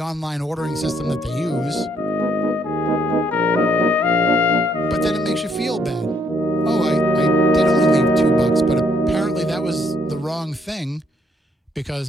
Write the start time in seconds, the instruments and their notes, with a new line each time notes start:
0.58 tuba D#2, trumpet A#4
0.81 trombone F#3, french horn A#3, flugelhorn D#4, trumpet C#5
1.04 trombone F#3, french horn A#3, flugelhorn D#4
1.28 tuba A#1, trumpet D#5
1.50 trombone F#3, french horn A#3, flugelhorn D#4, trumpet F5
1.74 trombone F#3, french horn A#3, flugelhorn D#4
1.97 tuba G#1, trumpet D#5
2.19 trombone G#3, french horn B3, flugelhorn D#4
2.41 trombone G#3, french horn B3, flugelhorn D#4
2.64 tuba D#2, trumpet G#4
2.87 trombone G#3, french horn B3, flugelhorn D#4
3.09 trombone G#3, french horn B3, flugelhorn D#4
3.31 tuba A#1, trumpet A#4
3.54 trombone F#3, french horn A#3, flugelhorn D#4, trumpet D#5
3.78 trombone F#3, french horn A#3, flugelhorn D#4
4.03 tuba A#1, trumpet F5
4.25 trombone F3, french horn A#3, flugelhorn D4
4.50 trombone F3, french horn A#3, flugelhorn D4
4.74 tuba D#2, trumpet D#5
4.99 trombone F#3, french horn A#3, flugelhorn D#4
5.24 trombone F#3, french horn A#3, flugelhorn D#4
5.50 tuba A#1, flugelhorn F#4
5.75 trombone F#3, french horn A#3, flugelhorn F4
6.01 trombone F#3, french horn A#3, flugelhorn D#4
6.27 tuba D#2, trombone F#3, french horn A#3, flugelhorn D#4, trumpet D#5